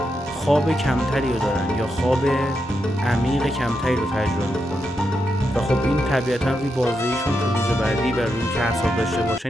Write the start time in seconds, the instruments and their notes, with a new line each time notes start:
Already playing: fingered electric bass F2
0.14 upright piano G3 C4 F4, high conga
0.26 cowbell, high conga, low timbale, low agogo, short guiro, claves
0.41 fingered electric bass G2, cowbell, high conga, short guiro
0.55 upright piano A3 A#3 F4 G#4 G#5, cowbell, high conga, low agogo, long guiro
0.70 upright piano A#4 F5 G5 A#5, high conga, low agogo, claves
0.84 fingered electric bass C2, cowbell, high conga, low timbale, short guiro
0.98 upright piano C5 C6, high conga, low agogo, short guiro
1.11 upright piano A#3 D4 E4, cowbell, low agogo, long guiro, claves
1.27 upright piano A4 A5, high conga
1.40 upright piano A#4 E5 G5 A#5, cowbell, high conga, low timbale, low agogo, short guiro
1.55 fingered electric bass F2, upright piano G4 C5 E5 G5, cowbell, short guiro
1.69 upright piano G3 C4 F4, cowbell, high conga, low conga, low agogo, long guiro, claves
1.84 high conga, low agogo
1.97 fingered electric bass F2, cowbell, high conga, low timbale, low agogo, short guiro, claves
2.12 upright piano A#4 A#5, cowbell, high conga, short guiro
2.26 upright piano G3 C4 F4 C5 F5 G5 C6, cowbell, high conga, low agogo, long guiro
2.40 upright piano A4 A5, high conga
2.55 cowbell, high conga, low timbale, low agogo, short guiro, claves
2.69 fingered electric bass G2, cowbell, high conga, short guiro
2.83 upright piano A3 A#3 F4, cowbell, high conga, low agogo, long guiro
2.98 upright piano A5, high conga, low agogo, claves
3.11 fingered electric bass C2, upright piano G5, cowbell, high conga, low timbale, short guiro
3.26 upright piano A5, high conga, low agogo, short guiro
3.40 upright piano A#3 D4 E4 A#5, cowbell, high conga, low agogo, long guiro, claves
3.55 upright piano C6, high conga
3.69 upright piano D6, cowbell, high conga, low timbale, low agogo, short guiro
3.83 fingered electric bass F2, upright piano B5, cowbell, short guiro
3.97 upright piano C6, cowbell, high conga, low conga, low agogo, long guiro, claves
4.12 upright piano G5, high conga, low conga, low agogo
4.26 fingered electric bass F2, cowbell, high conga, low timbale, low agogo, short guiro, claves
4.40 upright piano G3 C4 F4, cowbell, high conga, short guiro
4.54 cowbell, high conga, low agogo, long guiro
4.69 upright piano A4 A5, high conga
4.83 cowbell, high conga, low timbale, low agogo, short guiro, claves
4.97 fingered electric bass G2, upright piano A#4 A#5, cowbell, high conga, short guiro
5.12 upright piano A3 A#3 F4 A4 A5, cowbell, high conga, low agogo, long guiro
5.27 high conga, low agogo, claves
5.40 fingered electric bass C2, cowbell, high conga, low timbale, short guiro
5.55 upright piano G4 C5 E5 G5, high conga, low agogo, short guiro
5.69 fingered electric bass C2, upright piano G4 A#4 C5, cowbell, high conga, high timbale, long guiro, claves
5.83 fingered electric bass C2, upright piano G4 A#4 C5, cowbell, high conga, high timbale, long guiro, claves
5.98 fingered electric bass C2, upright piano G4 A#4 C5, cowbell, high conga, high timbale, long guiro, claves
6.41 fingered electric bass F2, upright piano F4 G4 C5, cowbell, high conga, high timbale, long guiro, claves
6.83 upright piano F3 F4 F5, trumpet section C5 C6, cowbell, high conga, low agogo, long guiro
6.98 trumpet section E5 E6, high conga
7.12 upright piano C4 C5 C6, cowbell, high conga, low timbale, low agogo, short guiro, claves
7.26 fingered electric bass G2, upright piano F3 F4 F5, trumpet section D5 D6, cowbell, high conga, short guiro
7.41 cowbell, high conga, low agogo, long guiro
7.54 upright piano A#3 A#4 A#5, trumpet section D5 D6, high conga, low agogo, claves
7.68 fingered electric bass C2, upright piano F4 F5 F6, cowbell, high conga, low timbale, short guiro
7.83 upright piano G3 G4 G5, trumpet section A#4 A#5, high conga, low agogo, short guiro
7.97 cowbell, high conga, low agogo, long guiro, claves
8.13 upright piano E4 E5 E6, trumpet section A#4 A#5, high conga
8.26 trumpet section C5 C6, cowbell, high conga, low timbale, low agogo, short guiro
8.40 fingered electric bass F2, upright piano C4 C5 C6, cowbell, short guiro
8.55 trombone section C4, upright piano F4 F5 F6, cowbell, high conga, low conga, low agogo, long guiro, claves
8.70 fingered electric bass E2, upright piano F4 F5 F6, high conga, low agogo
8.76 trombone section E4
8.84 fingered electric bass F2, trombone section F4, cowbell, high conga, low timbale, low agogo, short guiro, claves
8.98 upright piano F4 F5 F6, cowbell, high conga, short guiro
9.12 upright piano F3 F4 F5, trumpet section C5 C6, cowbell, high conga, low agogo, long guiro
9.27 trumpet section E5 E6, high conga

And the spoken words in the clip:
خواب کمتری رو دارن یا خواب عمیق کمتری رو تجربه می‌کنن. و خب این طبیعتا روی بازدهیشون تو روز بعدی و روی اینکه حساب داشته باشن